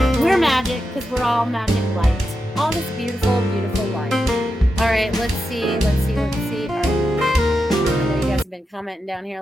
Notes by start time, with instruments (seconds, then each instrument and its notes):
Already playing: upright bass C2, upright piano A3 D4 G4 C5
0.00 tenor saxophone C4
0.13 upright bass D2, steel-string acoustic guitar A#2 F3 A3 D4, kick, ride
0.17 tenor saxophone A#3
0.31 snare
0.48 snare
0.64 upright bass F2, steel-string acoustic guitar A#2 F3 A3 D4, kick, hi-hat pedal, ride
1.00 muted upright bass stroke, ride
1.14 steel-string acoustic guitar A2 G3 C4 D#4, upright bass A2, saxophone section G3 C4 D#4 A4, kick, ride
1.67 upright bass G2, steel-string acoustic guitar A2 G3 C4 D#4, upright piano A3 D4 G4 C5, kick, snare, hi-hat pedal, ride
2.02 saxophone section F#3 C4 D4 F#4, kick, ride
2.18 upright bass A2, steel-string acoustic guitar D3 C4 F#4 A4, kick, ride
2.56 snare
2.69 upright bass F#2, steel-string acoustic guitar D3 C4 F#4 A4, kick, hi-hat pedal, ride
3.08 ride
3.21 upright bass G2, steel-string acoustic guitar G3 A#3 F4 A4, saxophone section G3 A#3 F4 A4, upright piano G3 C4 F4 A4, kick, ride
3.73 upright bass A2, steel-string acoustic guitar G3 A#3 F4 A4, kick, hi-hat pedal, ride
4.11 tenor saxophone C4, ride
4.25 upright bass F2, steel-string acoustic guitar G3 A#3 F4 A4, tenor saxophone A#3, kick, snare, ride
4.61 kick
4.76 upright bass D2, steel-string acoustic guitar G3 A#3 F4 A4, kick, hi-hat pedal, ride
4.93 upright bass A#1
5.11 upright bass G1, snare, ride
5.28 steel-string acoustic guitar F2 D#3 G#3 C4, upright bass F2, kick, ride
5.62 saxophone section F3 C4 D#4 G#4, upright piano F3 A#3 D#4 G4
5.80 upright bass C2, steel-string acoustic guitar F2 D#3 G#3 C4, kick, hi-hat pedal, ride
6.16 tenor saxophone C#4
6.31 upright bass A#1, steel-string acoustic guitar A#2 F3 G#3 D4, kick, ride
6.36 tenor saxophone D4
6.67 tenor saxophone F4, muted upright bass stroke
6.83 upright bass D2, steel-string acoustic guitar A#2 F3 G#3 D4, upright piano D3 G3 C4 F4, kick, hi-hat pedal, ride
6.88 tenor saxophone G#4
7.18 saxophone section G3 C4 D#4 A#4, tenor saxophone C5
7.34 upright bass D#2, steel-string acoustic guitar D#3 A#3 C4 G4, kick, ride
7.39 tenor saxophone A#4
7.70 upright piano D3 G3 C4 F4, tenor saxophone G4, snare
7.84 upright bass C2, steel-string acoustic guitar D#3 A#3 C4 G4, saxophone section G3 C4 D#4 A#4, kick, hi-hat pedal, ride
7.89 tenor saxophone D#4
8.22 tenor saxophone C4, ride
8.37 upright bass G1, steel-string acoustic guitar D#3 A#3, saxophone section G3 C4 D#4 A#4, kick, ride